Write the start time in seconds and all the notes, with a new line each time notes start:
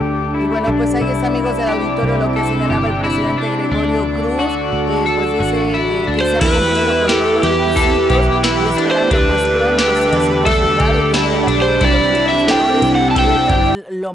Already playing: D3 D4 G4 A4
0.01 D2 G4
0.34 E4
0.68 B1 D4
1.01 C2 C3 C4 E4
1.69 G4
2.03 C2
2.36 A4
2.70 G1 G4
3.04 E4
3.38 D4
3.71 D2 D3 D4 F#4 A4
4.39 F#4
4.73 D2
5.06 A4
5.40 A1 F#4
5.74 E4
6.07 D2 D4
6.21 C5
6.40 E2 E3 B3 E4 G4 B4, kick, crash, ride
6.44 G4
6.74 E4 G4, ride
6.79 B3
7.07 E3 B3 E4 G4, snare, ride, tambourine
7.15 A4
7.42 E2 E4 G4, ride
7.46 B3
7.75 E3 B3 E4 A4, kick, ride
7.80 G4
8.09 B1 E4 G4, kick, ride
8.14 B3
8.43 E3 B3 E4 G4, snare, ride, tambourine
8.77 D4 E4 G4, ride
8.81 B3
8.91 C5
9.10 D2 D3 G3 A3 D4 G4 A4 B4, kick, ride
9.44 D4 G4, ride
9.49 A3
9.78 D3 G3 A3 D4 G4, snare, ride, tambourine
10.12 E2 D4 G4, ride
10.16 A3
10.44 G3 A3 D4 A4 E5, kick, ride
10.49 G4
10.78 D2 D4 G4, kick, ride
10.83 A3
11.12 D3 G3 A3 D4 E4 G4 D5, snare, ride, tambourine
11.46 B1 D4 G4, ride
11.51 A3
11.62 C5
11.81 C2 C3 E3 C4 D4 E4 G4 D5, kick, ride
12.13 D4 G4, ride
12.18 C4
12.29 E5
12.47 C3 E3 C4 D4 G4 A4 G5, snare, ride, tambourine
12.70 C5
12.81 C2 D4 G4, ride
12.86 C4
12.95 F#5
13.11 E3 A5
13.15 C4 D4 A4 G5, kick, ride
13.20 G4
13.48 G1 D4 G4, kick, ride
13.53 C4